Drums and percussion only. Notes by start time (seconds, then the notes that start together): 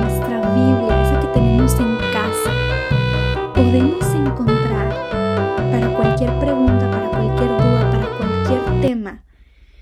0.02 darbuka tek
0.13 darbuka tek
0.22 darbuka tek
0.43 darbuka tek
0.79 darbuka tek
0.89 darbuka tek
1.02 darbuka tek
1.15 darbuka tek
1.36 darbuka dum
1.59 darbuka tek
1.69 darbuka tek
1.79 darbuka tek
2.00 darbuka tek
2.24 darbuka tek
2.45 darbuka tek
2.58 darbuka tek
2.69 darbuka tek
2.91 darbuka dum
3.02 darbuka tek
3.13 darbuka tek
3.24 darbuka tek
3.35 darbuka tek
3.45 darbuka tek
3.55 darbuka tek
3.68 darbuka tek
3.80 darbuka tek
3.91 darbuka tek
4.01 darbuka tek, darbuka dum
4.26 darbuka tek
4.36 darbuka tek
4.47 darbuka dum
4.81 darbuka tek
4.91 darbuka tek
5.11 darbuka tek
5.37 darbuka tek
5.47 darbuka tek
5.58 darbuka tek
5.71 darbuka tek
5.82 darbuka tek
6.03 darbuka dum
6.27 darbuka tek
6.37 darbuka tek
6.48 darbuka tek
6.68 darbuka tek
6.92 darbuka tek
7.03 darbuka tek
7.13 darbuka tek
7.26 darbuka tek
7.38 darbuka tek
7.59 darbuka dum
7.81 darbuka tek
7.92 darbuka tek
8.02 darbuka tek
8.22 darbuka tek
8.46 darbuka tek
8.57 darbuka tek
8.67 darbuka tek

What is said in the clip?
nuestra Biblia, esa que tenemos en casa, podemos encontrar para cualquier pregunta, para cualquier duda, para cualquier tema,